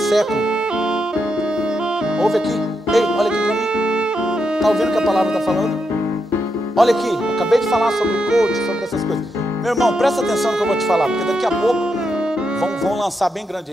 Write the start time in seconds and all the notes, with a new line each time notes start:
Already playing: G#4
0.22 C5
0.28 F#3 A3 C#4 F#4 A4
0.70 F#3 A3 C#4 F4 F#4 A4
1.13 F3 G#3 C#4 D#4 F4 G#4
1.37 F3 G#3 C#4 F4 G#4
1.57 F3 G#3 C#4 F4 G#4
1.79 F4
2.01 D#3 G#3 C4 D#4 G#4
2.44 D#3 G#3 C4 D#4 G#4
2.87 F3 G#3 C#4 F4 G#4
3.08 F3 G#3 C#4 F4 A#4
3.30 F3 G#3 C#4 F4 G#4
3.51 A4
3.74 F#3 A3 C#4 F#4 A4
4.14 F#3 A3 C#4 F4 F#4 A4
4.38 D#4
4.60 F3 G#3 C#4 F4 G#4
4.82 F3 G#3 C#4 F4 G#4
5.03 F3 G#3 C#4 F4 G#4
5.47 D#3 G#3 C4 D#4 G#4
5.90 D#3 G#3 C4 D#4 G#4
6.32 F3 G#3 C#4 F4 G#4
6.54 F3 G#3 C#4 F4 G#4
6.75 F3 G#3 C#4 F4 G#4
7.19 F#3 A3 C#4 F#4 A4
7.61 F#3 A3 C#4 F#4 A4
7.66 A4
7.87 G#4
8.04 F3 G#3 C#4 F4 G#4
8.27 F3 G#3 C#4 F4 G#4 A#4
8.49 F3 G#3 C#4 F4 G#4
8.92 D#3 G#3 C4 D#4 G#4
9.35 D#3 G#3 C4 D#4 G#4
9.77 F3 G#3 C#4 F4 G#4
9.99 F3 G#3 C#4 F4 G#4
10.21 F3 G#3 C#4 F4 G#4
10.64 F#3 A3 C#4 F#4 A4
11.05 F#3 A3 C#4 F#4 A4
11.50 F3 G#3 C#4 F4 G#4
11.72 F3 G#3 C#4 F4 A#4
11.93 F3 G#3 C#4 D#4 F4 G#4
12.36 F3 G#3 C#4 F4 G#4
12.81 F3 G#3 C#4 F4 G#4